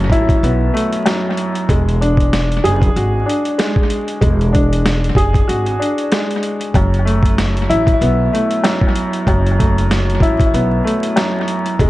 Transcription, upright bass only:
0.10 A1
0.43 B1
1.69 E1
2.64 F#1
2.96 G#1
4.22 E1
5.15 F#1
5.49 G#1
6.75 F#1
7.70 A1
8.01 B1
9.27 F#1
10.21 A1
10.54 B1
11.80 E1

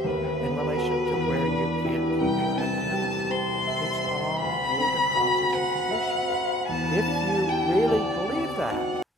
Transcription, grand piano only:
0.04 D#2
0.40 B3
0.77 F#4 A4
1.13 E2
1.48 D4
1.85 E4 G4
2.21 C2
2.57 C4
2.94 G4
3.30 C5
3.67 E5
4.04 C5
4.41 D2
4.78 C4
5.15 F#4
5.53 C5
5.91 E5
6.30 C5
6.69 E2
7.08 D4
7.47 E4 G4
7.87 D2
8.29 C4
8.70 D#4 F#4

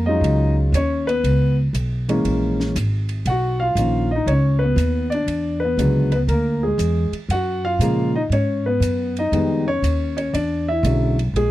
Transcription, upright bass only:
Already playing: F2
0.21 C#2
0.72 D#2
1.24 C#2
1.73 B1
2.24 A#1
2.75 G#1
3.26 B1
3.75 A#1
4.26 C#2
4.76 D#2
5.26 E2
5.77 C#2
6.27 D2
6.78 E2
7.12 muted upright bass stroke
7.29 F#2
7.79 A#2
8.30 G#2
8.80 F#2
9.32 F2
9.82 D#2
10.33 E2
10.83 B1
11.34 A#1

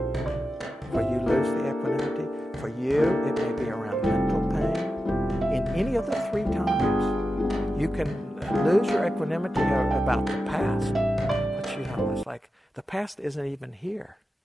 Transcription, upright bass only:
Already playing: B1
0.95 G1
4.04 F1
4.97 muted upright bass stroke
5.09 E1
6.46 D2
6.80 G1
9.56 C2
10.49 muted upright bass stroke
10.61 A1
11.99 G1

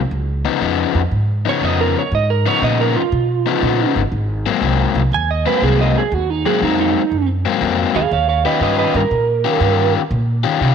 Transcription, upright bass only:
0.11 C#2
0.61 F2
0.94 F2
1.11 G#2
1.61 F2
2.12 G#2
2.62 A#2
3.12 B2
3.62 A#2
3.96 G1
4.12 G#1
4.61 C2
4.95 C2
5.12 D#2
5.61 C2
6.12 D#2
6.62 F2
7.12 F#2
7.61 F2
7.95 D#2
8.11 D#2
8.60 G2
8.94 G2
9.11 A#2
9.60 G2
10.11 A#2
10.61 C3

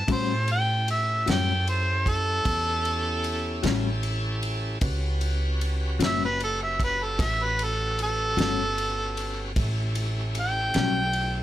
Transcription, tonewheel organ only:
0.07 C#4 E4 G4 A4
4.81 C#4 F#4 G4 B4
9.58 A3 C#4 E4 G4

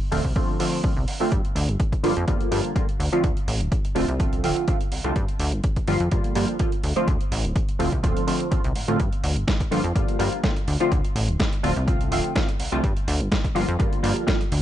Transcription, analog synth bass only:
0.12 D1
0.25 C2
0.97 C2
1.32 G2
1.56 D2
1.68 G1
2.04 G1
2.17 F2
2.28 G2
2.52 G2
3.00 D2
3.24 D2
3.48 A1
3.60 D1
3.96 D1
4.08 C2
4.44 D1
4.92 C2
5.04 C2
5.16 G2
5.39 D2
5.52 G1
5.88 G1
6.00 F2
6.12 G2
6.36 G2
6.84 D2
7.08 D2
7.32 A1
7.44 D1
7.79 D1
7.92 C2
8.04 D1
8.64 C2
8.76 A2
8.88 A2
9.00 G2
9.24 D2
9.36 G1
9.72 G1
9.84 F2
10.19 G2
10.68 D2
10.92 D2
11.16 A1
11.28 D1
11.64 D1
11.76 C2
12.12 D1
12.60 C2
12.73 C2
12.84 G2
13.08 D2
13.20 G1
13.56 G1
13.69 F2
13.80 G2
14.04 G2
14.52 D2

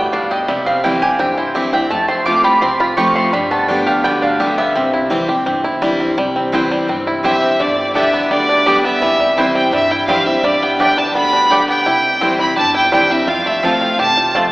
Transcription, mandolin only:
0.13 F5
0.31 D#5
0.48 E5
0.66 F5
0.84 G5
1.02 G#5
1.20 G5
1.38 C5
1.55 E5
1.73 G5
1.91 A5
2.08 C6
2.26 D6
2.44 B5
2.61 C6
2.80 B5
2.97 C#6
3.15 C6
3.33 B5
3.51 A5
3.69 G5
3.87 F5
4.04 G5
4.23 F5
4.40 E5
4.58 E5
6.53 C4 E4 C5 G5
7.24 C4 E4 C5 G5
7.95 B3 G4 D5 G5
8.66 B3 G4 D5 G5
9.37 C4 E4 C5 G5
10.08 C4 E4 C5 G5
10.79 B3 G4 D5 G5
11.51 B3 G4 D5 G5
12.21 C4 E4 C5 G5
12.92 C4 E4 C5 G5
13.63 C4 F4 C5 A5
14.34 C4 F4 C5 A5

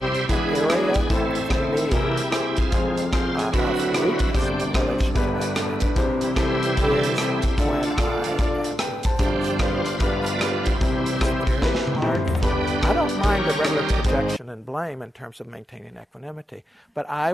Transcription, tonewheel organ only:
Already playing: C3 G3 C4 E4 G4 C5
0.29 E3 G#3 D4 G#4 B4
0.70 B3 D4 G#4
1.10 A2 E3 A3 C4 E4
1.52 A3 C4 E4
1.92 C3 E3 A#3 E4 G4
2.59 C4 F4 G#4
2.72 F3 G#3 C4
3.13 C5
3.39 G#4
3.52 D3 F#3 C4 E4 F#4 B4
4.33 G2 D3 C4 D4 G4
5.14 G2 D3 B3
6.22 C3 E3 G3
6.36 E4 G4 C5
6.77 C4 E4 A4
7.18 C3 E3 G3 C4 E4 G4
7.59 A3 E4
7.85 A3 D4 F4
8.24 D3 F3 A3
9.19 G2 F3 C4 D4 G4
9.59 F4 C5
9.95 B4 C5
9.99 G2 F3 B3 D4 F4
10.39 D5
10.64 E4 G4 C5
10.81 C3 E3 G3
12.43 G2 D3 B3 D4 G4 B4
12.79 C5
12.83 D4 G4 B4
13.19 D#5
13.23 D#3 G3 C#4 G4 A#4 C#5
13.64 C5
13.89 D#4 D5
14.05 G#2 D#3 C4

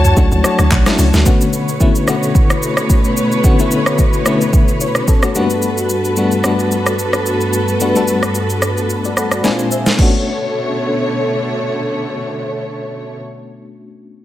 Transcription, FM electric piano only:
Already playing: F#3 A3 C#4 D4 E4 F#4 C#5
0.17 F#3 A3 C#4 D4 F#4
0.44 F#3 A3 D4 F#4 C#5
0.86 F#3 A3 C#4 D4 E4
1.26 D3 A3 B3 C#4 F#4
1.80 D3 A3 B3 C#4 E4
2.08 D3 A3 B3 C#4 F#4
3.44 D3 A3 B3 C#4 F#4
3.59 D3 A3 B3 C#4 E4
4.26 D3 A3 B3 C#4 E4
4.81 E4 C#5
5.09 C#4 A4
5.24 A3 F#4
5.35 G3 A3 A#3 D4 F#4
5.42 B3
6.17 G3 A3 B3 D4 F#4
6.44 G3 A3 B3 D4 F#4
7.80 G3 A3 B3 D4 F#4
7.95 G3 A3 B3 D4 A4
9.05 F#4 D5
9.17 A4 F#5 B5
9.32 F#4 D5
9.44 G#3 A#3 C4 D4 E4 G#5
9.52 F4
9.72 E5
9.96 A3 B3 C#4
10.01 D4 F#4

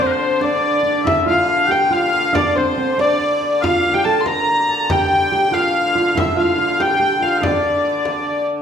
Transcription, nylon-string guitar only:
Already playing: C4
0.41 D4
0.83 D4
1.05 E4
1.26 F4
1.69 G4
1.91 F4
2.33 D4
2.57 C4
2.78 C4
2.98 D4
3.64 F4
3.95 G4
4.06 A4
4.26 A#4
4.90 G4
5.32 G4
5.52 F4
5.95 F4
6.15 E4
6.37 F4
6.58 F4
6.80 G4
7.00 G4
7.21 F4
7.42 D4

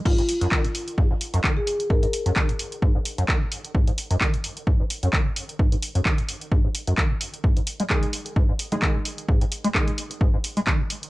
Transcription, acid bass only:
0.06 G#2
0.18 G#2
0.41 F#2
0.52 D#3
0.65 G#2
0.98 G#2
1.11 G#2
1.34 F#2
1.44 D#3
1.57 G#2
1.90 G#2
2.03 G#2
2.26 F#2
2.36 D#3
2.49 G#2
2.83 G#2
2.95 G#2
3.18 F#2
3.29 D#3
3.41 G#2
3.75 G#2
3.88 G#2
4.11 F#2
4.21 D#3
4.34 G#2
4.67 G#2
4.80 G#2
5.03 F#2
5.13 D#3
5.26 G#2
5.59 G#2
5.72 G#2
5.95 F#2
6.06 D#3
6.18 G#2
6.52 G#2
6.65 G#2
6.88 F#2
6.98 D#3
7.11 G#2
7.44 G#2
7.57 G#2
7.80 G#3
7.90 D#3
8.03 G#2
8.36 G#2
8.49 G#2
8.72 G#3
8.82 D#3
8.95 G#2
9.29 G#2
9.41 G#2
9.64 G#3
9.75 D#3
9.88 G#2
10.21 G#2
10.34 G#2
10.57 G#3
10.67 D#3
10.80 G#2

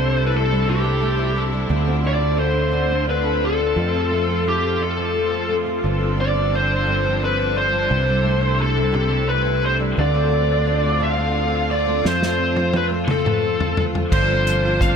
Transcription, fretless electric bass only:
Already playing: C2
1.70 D2
3.76 F2
5.84 G1
7.91 C2
9.98 D2
12.05 F2
14.12 G1

